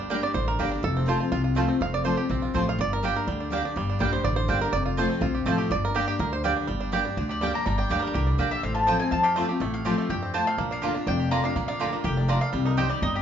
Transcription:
Already playing: G1 G2
0.00 D4
0.10 G3 A#3 D4 G4 D5 G5
0.23 D4 G4 D5
0.34 A1 D3 C5
0.48 A#4
0.58 G1 G3 A#3 D4 G4 D5 G5
0.71 D4
0.83 F1 F2 A4
0.97 C4
1.06 F3 A3 C4 F4 C5 A5
1.19 C4 F4
1.32 C2 C3 F4
1.44 F4
1.55 F3 A3 C4 F4 C5 A5
1.68 C4 F4
1.81 F1 F2 F5
1.94 D5
2.04 F3 A3 C4 F4 C5 A5
2.17 C4 F4 G4
2.29 A#1 C3 C4
2.42 F4
2.54 A1 F3 A3 C4 F4 C5 A5
2.69 F5
2.78 G1 G2 D5
2.93 A#4
3.03 G3 A#3 D4 G4 D5 G5
3.16 A#4
3.27 D2 D3 G3
3.40 D4
3.50 G3 A#3 D4 G4 D5 G5
3.62 D4 G4
3.76 G1 G2 G3
3.90 D4
3.99 A#1 G3 A#3 D4 G4 D5 G5
4.12 D4 G4 C5
4.24 A1 D3 D5
4.36 C5
4.48 G1 G3 A#3 D4 G4 D5 G5
4.61 A#4
4.73 F1 F2 D5
4.86 F4
4.97 F3 A3 C4 F4 C5 A5
5.10 C4
5.21 A#1 C3 F4
5.35 G4
5.46 A1 F3 A3 C4 F4 C5 A5
5.58 G4
5.70 G1 G2 D5
5.85 A#4
5.94 G3 A#3 D4 G4 D5 G5
6.08 G4
6.19 D2 D3 A#4
6.33 C5
6.43 G3 A#3 D4 G4 D5 G5
6.57 D4
6.67 G1 G2 G3
6.81 D4
6.92 G3 A#3 D4 G4 D5 G5
7.05 D4 G4
7.17 D2 D3 D4
7.29 G4 D5
7.41 G3 A#3 D4 G4 D5 G5
7.54 D4 A#5
7.66 G1 G2 G3 A#5
7.78 D4 G5
7.89 D2 G3 A#3 D4 G4 D5 G5
7.99 G3 A#4
8.07 A#4
8.14 C2 D3 G4
8.27 D4
8.38 A#1 G3 A#3 D4 G4 D5 G5
8.51 G3 E5
8.63 A1 A2 C4 F5
8.75 F4 A5
8.87 F3 A3 C4 F4 C5 G5 A5
8.99 C4 F4 G#5
9.11 F2 F3 F4 A5
9.23 G4 F5
9.36 F3 A3 C4 F4 C5 A5
9.48 C4 F4 G4
9.60 A1 A2 A3
9.74 F5
9.85 F3 A3 C4 F4 G4 C5 A5
9.98 A3
10.09 F2 G2 G4 G5
10.23 C4
10.34 A2 C4 F4 C5 A5
10.47 A3 F5
10.58 A#1 A#2 A#3
10.71 D4 F5
10.82 D3 A#3 D4 F4 G4 D5 A#5
10.95 D4 F4
11.07 F1 F2 D4 G5
11.19 G4
11.31 D3 A#3 D4 F4 D5 A#5
11.44 D4 F4 F5
11.56 A#1 A#2 A#3
11.68 D4 F5
11.80 D3 A#3 D4 F4 G4 D5 A#5
11.93 A#3 D4 F4
12.04 F1 A2 G4 G5
12.17 D4
12.28 A#2 A#3 D4 F4 D5 A#5
12.41 A#3 F5
12.53 C2 C3 G3
12.65 D#4 A#4
12.77 D#3 G3 C4 G4 C5 D#5 G5
12.90 G3 D5
13.02 G1 G2 D#4 D#5
13.15 G3 G4

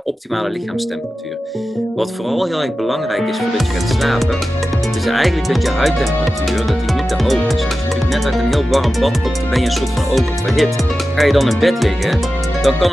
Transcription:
0.32 F3 F4
0.62 A3 A4
0.72 A#3 A#4 D#5
1.03 C#4 C#5
1.14 C#5
1.55 A3 A4
1.75 A#3 A#4 F5
1.96 F#3 F#4, riser
2.26 A#3 A#4
2.37 C4 C5 F5
2.68 C#4 C#5
2.78 D#5
3.18 A3 A4
3.39 A#3 A#4 F#5
3.60 A#1 C#3 F3 A#3 F4, kick, closed hi-hat, crash, impact
3.70 cross-stick
3.80 A#2, closed hi-hat
3.91 A#2 A3 A4, kick
4.01 A#3 A#4 D#5, closed hi-hat
4.22 F2, kick, closed hi-hat
4.32 C#4 C#5
4.42 C#5, snare
4.63 cross-stick, closed hi-hat
4.73 A#2, kick
4.83 A3 A4, closed hi-hat
4.94 F2, closed hi-hat
5.03 A#3 A#4 F5
5.24 A#1 D#3 F#3 A#3 F#4, kick, closed hi-hat
5.45 F3, closed hi-hat
5.55 A#1 A#3 A#4, kick
5.65 C4 C5 F5, closed hi-hat
5.86 closed hi-hat
5.96 A1 C#4 C#5
6.06 D#5, closed hi-hat
6.27 C#2, kick, cross-stick
6.37 closed hi-hat
6.47 A3 A4, snare
6.58 closed hi-hat
6.68 A#1 A#3 A#4 F#5, kick
6.89 A#1 C#3 F#3 A#3 F#4, kick, closed hi-hat
6.99 cross-stick
7.09 closed hi-hat
7.19 A#1 A3 A4, kick
7.30 A#3 A#4 D#5, closed hi-hat
7.40 A#2
7.50 A#1, kick, closed hi-hat
7.61 C#4 C#5
7.71 C#5, snare
7.81 F2
7.92 cross-stick, closed hi-hat
8.02 A#1, kick
8.12 A3 A4, closed hi-hat
8.22 closed hi-hat
8.32 A#3 A#4 F5
8.53 A#1 C3 F3 C4 F4, kick, closed hi-hat
8.74 F2, closed hi-hat
8.84 A#1 A3 A4, kick, cross-stick
8.94 A#3 A#4 A5, closed hi-hat
9.05 A#2
9.15 A#1, kick, closed hi-hat
9.25 C4 C5
9.35 F5, closed hi-hat
9.46 C#2
9.56 A#1, kick, cross-stick
9.66 closed hi-hat
9.76 A3 A4, snare
9.87 closed hi-hat
9.97 A#1 C4 C5 A5, kick, open hi-hat
10.17 A#1 C#3 F3 A#3 F4, kick, closed hi-hat
10.28 cross-stick
10.38 A#2, closed hi-hat
10.48 A#2 A3 A4, kick
10.58 A#3 A#4 D#5, closed hi-hat
10.79 F2, kick, closed hi-hat
10.90 C#4 C#5
11.00 C#5, snare
11.20 cross-stick, closed hi-hat
11.31 A#2, kick
11.41 A3 A4, closed hi-hat
11.51 F2, closed hi-hat
11.61 A#3 A#4 F5
11.82 A#1 D#3 F#3 F#4, kick, closed hi-hat
12.02 F3, closed hi-hat
12.13 A#1 A#3 A#4, kick
12.23 C4 C5 F5, closed hi-hat
12.44 closed hi-hat
12.54 A1 C#4 C#5
12.64 D#5, closed hi-hat
12.85 C#2, kick, cross-stick

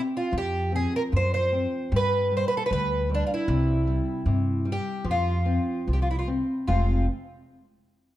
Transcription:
Already playing: C4
0.17 F4
0.32 F2 F3
0.38 G4
0.72 C4 G#4
0.96 A#4
1.12 F#2 F4
1.16 C5
1.34 C5
1.52 C4
1.92 G2 G3
1.96 B4
2.32 G3
2.37 C5
2.48 B4
2.57 A4
2.66 B4
2.70 D2 G3 B4
3.10 G3
3.14 D4
3.27 F4
3.34 E4
3.48 C2 C3
3.87 G3
4.26 G2 C3
4.65 G3
4.72 G4
5.04 F2 F3
5.11 F4
5.46 C4
5.88 C2 F3
5.93 G4
6.02 F4
6.11 E4
6.19 F4
6.28 C4
6.67 F1 F2 C3 F3 G#3 C4 F4

